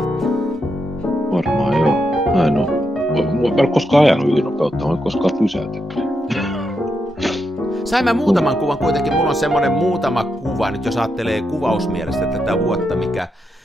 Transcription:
Already playing: B1 D#3 A4 F#5
0.21 G#3 A3 B3 C#4 D#4
0.62 F#1
1.03 G#3 A3 B3 C#4 D#4
1.46 A#1 C#5 G#5
1.73 C#5 A#5
1.83 G#3 A#3 C#4 G5 G#5
1.88 C#5
2.13 A#4 G5
2.26 F1 G#4 F5
2.55 G4 D#5
2.68 G#3 A#3 C#4 F4 C#5
2.96 F#4 D#5
3.09 D#2
3.50 F#3 C#4 D#4 F4
3.90 G#2 C4
4.31 G#3 C4 E4 F#4
4.73 C#2
5.13 C4 C#4 D#4 F4
5.54 G#1
5.96 C4 C#4 D#4 F4
6.35 G2
6.77 A3 A#3 F4 G4
7.17 F#2
7.58 G#3 A#3 E4 F#4
8.00 F2
8.40 G#3 D#4 F4 G4 D#5
8.81 C2 G#4 F5
9.11 A#4 G5
9.23 G#3 D#4 F4 G4
9.51 A#4 F5
9.64 G2
10.05 G3 A#3 F4
10.45 C2
10.85 A#3 C4 E4
11.25 F2
11.65 F3 G3 G#3 D#4
12.07 C2
12.13 D#5
12.39 C#5
12.49 F3 G3 G#3 D#4
12.53 A#4
12.79 A4
12.90 B1

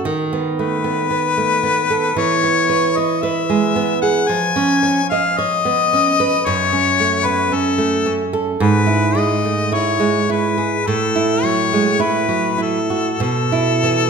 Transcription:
0.05 D#3
0.33 B3
0.59 A3 B4
0.84 B3
1.10 B3
1.37 A3
1.63 B3
1.90 A4
2.16 E3 C#5
2.44 B3
2.69 B4
2.97 C#5 D#5
3.22 B4 E5
3.50 G#3
3.76 B3
4.02 G#4 F#5
4.28 F3 G#5
4.56 C#4
4.83 C#5
5.10 D#5 F5
5.38 C#5 D#5
5.65 B3
5.93 C#4
6.20 B4
6.46 F#2 C#5
6.73 C#4
7.00 A3
7.25 B3 B4
7.52 C#4 A4
7.78 A3
8.06 C#4
8.33 A4
8.60 G#2 B4
8.86 E4
9.15 G#3 D#5
9.45 A3
9.72 E4 C#5
9.99 G#3
10.29 E4 B4
10.58 G#4
10.87 A2 A4
11.16 E4
11.43 F#3 C#5
11.73 G#3
12.00 E4 B4
12.29 F#3
12.58 E4 A4
12.90 F#4
13.20 B2 A4
13.52 E4
13.83 E3

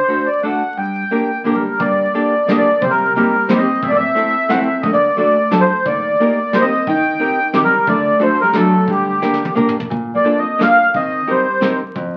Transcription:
Already playing: C5
0.08 A3 D4 F#4 A4
0.26 D5
0.42 A3 D4 F#4 A4 F#5
0.77 G2 G5
1.11 A#3 D4 G4 A#4
1.44 D3 A#3 D4 G4 A#4
1.55 G3 A#4
1.79 G2 A#3 D5, kick, closed hi-hat
2.14 A#3 D4 G4 A4, closed hi-hat
2.47 A#3 D4 G4 A4 D#5, snare
2.58 A#3 D5
2.82 C3 G3 C5, kick, closed hi-hat
2.90 G3 A#4
3.14 G3 A#3 C4 D#4 G4 A#4, closed hi-hat
3.49 G3 A#3 C4 D#4 G4 C5, snare
3.57 C4 D#5
3.82 A2 C4 E5, kick, closed hi-hat
3.89 A#3 D5
3.96 C4 E5
4.15 A3 C4 E4 A4, closed hi-hat
4.49 A3 C4 E4 A4 F#5, snare, closed hi-hat
4.59 C4 E5
4.82 D3 A3 D#5, kick, closed hi-hat
4.93 A#3 D5
5.17 A3 D4 F#4 A4 D5, closed hi-hat
5.51 F#3 A3 D4 F#4 A4, snare, closed hi-hat
5.60 A3 C5
5.85 D#3 A#3 D5, kick, closed hi-hat
6.20 A#3 D#4 G4 A#4, closed hi-hat
6.53 G3 A#3 D#4 G4 A#4 C5, snare, closed hi-hat
6.61 C4 D#5
6.87 D#3 D#4 G5, kick, closed hi-hat
7.19 C4 D#4 G4 A#4, closed hi-hat
7.53 D#3 C4 D#4 G4 A#4, snare, closed hi-hat
7.64 G3 A#4
7.87 D3 A3 D5, kick, closed hi-hat
8.20 A3 D4 F#4 A4 C5, closed hi-hat
8.41 G3 A#4
8.53 F#3 A3 D4 F#4 A4, snare, closed hi-hat
8.87 G2 D3 G4, kick, closed hi-hat
9.22 A#3 D4 G4 A#4, snare
9.34 snare
9.45 high tom
9.55 A#3 D4 G4 A#4, mid tom
9.69 mid tom
9.80 floor tom
9.90 A#2, kick, closed hi-hat
10.15 A#3 D5
10.24 A#3 D4 F4 A4, closed hi-hat
10.38 C4 D#5
10.59 A#3 D4 F4 A4 F5, snare, closed hi-hat
10.94 D#3 C4 D#5, kick, closed hi-hat
11.27 G3 C4 D#4 G4 A#4 C5, closed hi-hat
11.61 C4 D#4 G4 A#4, snare
11.95 F2, kick, closed hi-hat

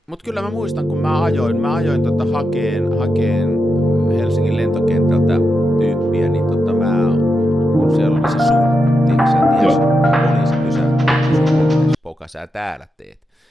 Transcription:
0.22 G2 D3 A#3 F4 A4 C5
7.74 C3 D#3 C4 D5
7.80 D4 A#4
7.92 shaker
8.16 shaker
8.25 clap
8.39 F5
8.48 F5
8.63 shaker
8.86 shaker
9.10 shaker
9.19 G5, clap
9.34 shaker
9.41 D#3 C4 D4 A#4 F5
9.57 shaker
9.63 D#3 C4 D5
9.68 D4 A#4
9.81 shaker
10.04 F5, shaker
10.14 clap
10.28 shaker
10.52 shaker
10.75 shaker
10.99 shaker
11.08 clap
11.22 shaker
11.30 D#3 C4 D4 A#4
11.46 shaker
11.51 D#3 C4
11.56 D4 A#4 D#6
11.70 shaker

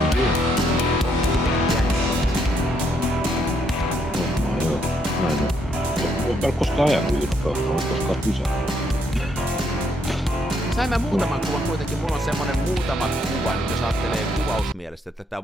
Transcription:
Already playing: A#3 D#4
0.11 E1 E2 B2 E3, kick, ride
0.35 ride
0.57 E1, snare, ride
0.78 E2 B2 E3, ride
1.01 E1, kick, ride
1.23 E1, kick, ride
1.35 kick
1.45 E1 E2 B2 E3, kick
1.69 E1, snare
1.79 kick
1.89 E1 E2 B2 E3 G3 B3 E4, kick, crash
2.11 E1 E2 B2 E3 G3 B3 E4, closed hi-hat
2.23 kick
2.34 E1 E2 B2 E3 G3 B3 E4, snare, closed hi-hat
2.46 kick
2.56 E1 E2 B2, closed hi-hat
2.79 E1 E2 B2, closed hi-hat
3.01 E1 E2 B2 E3 G3 B3 E4, closed hi-hat
3.23 E1 E2 B2 E3 G3 B3 E4, snare, closed hi-hat
3.45 B1 E2 B2 E3 G3 B3 E4, closed hi-hat
3.67 E1 E2 B2 E3 G3 B3 E4, kick, closed hi-hat
3.71 E3
3.80 kick
3.91 E1 E2 B2 E3 G3 B3 E4, closed hi-hat
4.13 E1 E2 B2 E3 G3 B3 E4, snare, closed hi-hat
4.37 B1 E2 B2, kick, closed hi-hat
4.59 E1 E2 B2, closed hi-hat
4.82 E1 E2 B2 E3 G3 B3 E4, closed hi-hat
5.04 E1 E2 B2 E3 G3 B3 E4, snare, closed hi-hat
5.08 E3
5.27 E2 B2 E3 G3 B3 E4, snare
5.38 floor tom
5.49 E1, kick, closed hi-hat
5.73 E3 G3 B3 E4, closed hi-hat
5.84 closed hi-hat
5.96 E1 E3 G3 B3 E4, snare, closed hi-hat
6.19 E1, closed hi-hat
6.41 E1, closed hi-hat
6.63 E3 G3 B3 E4, kick, closed hi-hat
6.84 A1 E3 G3 B3 E4, snare, closed hi-hat
7.09 C#2, kick, closed hi-hat
7.21 closed hi-hat
7.32 C2, kick, closed hi-hat
7.54 C2 D#3 G3 C4 G4, closed hi-hat
7.75 C2 D#3 G3 C4 G4, snare, closed hi-hat
8.00 C2, closed hi-hat
8.22 C2, closed hi-hat
8.45 C2 D#3 G3 C4 G4, kick, closed hi-hat
8.67 C2 D#3 G3 C4 G4, snare, closed hi-hat
8.90 C2, kick, closed hi-hat
9.01 closed hi-hat
9.13 F1, kick, closed hi-hat
9.36 F3 A3 C4 F4, closed hi-hat
9.47 closed hi-hat
9.58 F1 F3 A3 F4, snare, closed hi-hat
9.81 F1, closed hi-hat
10.03 F1, closed hi-hat
10.26 F3 A3 C4 F4, kick, closed hi-hat
10.50 A1 F3 A3 C4 F4, snare, closed hi-hat
10.72 F1, kick, closed hi-hat
10.84 closed hi-hat
10.95 A1, kick, closed hi-hat
11.18 A1 E3 A3 C#4 E4, closed hi-hat
11.40 A1 E3 A3 C#4 E4, snare, closed hi-hat
11.65 A1, closed hi-hat
11.87 A1, closed hi-hat
12.07 A1 E3 A3 C#4 E4, kick, closed hi-hat
12.31 A1 E3 A3 C#4 E4, snare, closed hi-hat
12.54 A1, kick, closed hi-hat
12.66 closed hi-hat
12.77 E1 E2 B2 E3, kick, closed hi-hat
12.99 E2 B2 E3 G3 B3 E4, closed hi-hat
13.12 closed hi-hat
13.22 E1 E2 B2 E3 G3 B3 E4, snare, closed hi-hat
13.45 E1 E2 B2 E3, closed hi-hat
13.68 E1 E2 B2 E3, closed hi-hat
13.89 E2 B2 E3 G3 B3 E4, kick, closed hi-hat
14.12 A1 E2 B2 E3 G3 B3 E4, snare, closed hi-hat
14.36 B1 E2 B2 E3, kick, closed hi-hat
14.48 closed hi-hat
14.57 C2 C3 G3 C4, kick, closed hi-hat

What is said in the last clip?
No yeah on kuitenkin jännittää se tilanne. Että... Varmaan joo. Mä en ole, mä en koskaan ajanut ylinopeutta, mä en koskaan pysäytetty. Sain mä muutaman kuvan kuitenkin, mulla on semmoinen muutama kuva, nyt jos ajattelee kuvausmielestä tätä